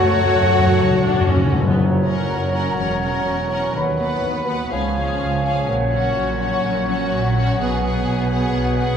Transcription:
Already playing: F#2 F#3 A3 F#4 C#5 F#5
0.04 F#2
0.12 F#2
0.19 F#2
0.24 F#3 A4
0.35 F#2
0.43 F#2
0.51 F#2 A3
0.59 F#2
0.67 F#2
0.75 F#2 C#3
0.82 F#2
0.90 F#2
0.98 F#2
1.02 F#2 A3 D4
1.14 F#2
1.21 F#2
1.28 F#2 C#4 A4
1.36 F#2
1.44 F#2
1.52 F#2 A3
1.60 F#2
1.68 F#2 B3
1.79 F#1 F#2 F#3 C#5 A#5
2.04 F#3 C#4 A#4 F#5
2.29 F#1 F#2 A#4
2.53 C#4 F#4 A#4 F#5
2.77 E1 E2 E3 C#4 A#4 F#5
3.02 C#4 A#4 F#5
3.26 E1 E2 F#4
3.49 C#4 A#4 C#5 F#5
3.75 D#2 D#3 B4 B5
3.99 B3 B4 F#5
4.23 D#2 F#4
4.47 B3 B4 F#5
4.71 C#2 C#3 F3 C#4 G#4 C#5 F5 G#5
4.96 C#4 G#4 F5
5.20 C#2 F4
5.45 C#4 G#4 C#5 F5
5.69 A#1 A#2 F#3 F#5
5.93 F#3 C#4 F#4 F#5
6.17 A#1 A#2 F#4
6.40 C#4 F#4 F#5
6.64 A#1 A#2
6.88 F#3 C#4 F#4 F#5
7.12 A#1 A#2 F#4
7.36 C#4 F#4 F#5
7.60 B1 B2 B3 G#4 B4 F#5 G#5
7.84 B3 G#4 F#5
8.08 B1 B2 F#4
8.31 B3 G#4 B4 F#5
8.55 B1 B2
8.79 B3 G#4 F#5

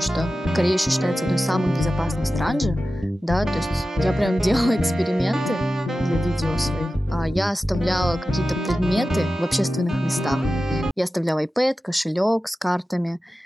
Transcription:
Already playing: F3
0.06 A#1 G#3 F4
0.18 D#3 G3 D#4
0.30 C3 F3 A#3 D4
0.45 F2 D#3 G3 D#4
0.86 C3
0.98 C3 D#3 F3 A#3 C4 D#4
1.12 F3
1.25 C3 G3
1.52 C3 F3 A#3 D4 D#4
1.66 C3
1.80 G1 D3
2.07 D#3 F3
2.13 C4
2.20 G1 C3 F3 A#3 D4
2.34 D3
2.48 D#3, muted fingered electric bass stroke
2.61 G1 D3
2.76 C3 F3 A#3 D4
3.02 G2
3.29 G1 F3
3.43 C3 F3 G3 A#3 D4
3.47 D4
3.70 F1, muted clean electric guitar stroke
3.84 muted fingered electric bass stroke
3.96 C2 C3 D#3 F3 A#3 D4
4.25 F3
4.38 A#1 C3 G#3
4.51 D#3 A#3
4.64 C3 F3 A#3 D4
4.78 F2 D#3
4.82 A#3
5.19 C3
5.32 C3 F3 G3 A#3 D4
5.46 F3
5.59 C3 G3
5.86 C3 F3 A#3 C4 D4
5.90 F3
6.00 C3
6.13 G1 D3
6.41 D#3 F3 D4
6.52 G1 C3 F3 A#3 D4
6.66 D3
6.80 D#3, muted fingered electric bass stroke
6.94 G1, muted clean electric guitar stroke
7.07 C3 F3 A#3 F4
7.36 G2
7.63 G1
7.75 C3 F3 G3 A#3 D4
7.81 F3 C4
8.01 F1 F3
8.17 muted fingered electric bass stroke
8.28 C2 C3 D#3 F3 A#3 D#4 G4
8.32 G3
8.43 D#4 G4
8.56 F3 A#3 D#4 G4
8.68 A#1 G#3 F4
8.82 D#3 G3 D#4
8.94 C3 F3 A#3 C4 D#4, muted clean electric guitar stroke
9.10 F2 D#3 G3 A#3 D#4 G4
9.51 C3 D#4 G4
9.61 C3 F3 A#3 D#4
9.66 D#4 G4
9.77 F3
9.89 C3 G3 D#4
10.05 D#4 G4
10.17 C3 F3 A#3 D#4 G4
10.32 C3
10.42 G1 D3 F3 C4 D4 G4
10.59 C4 D4 G4
10.70 D#3 F3 C4 D4 G4
10.83 G1 C3 F3 A#3 C4 D4 G#4

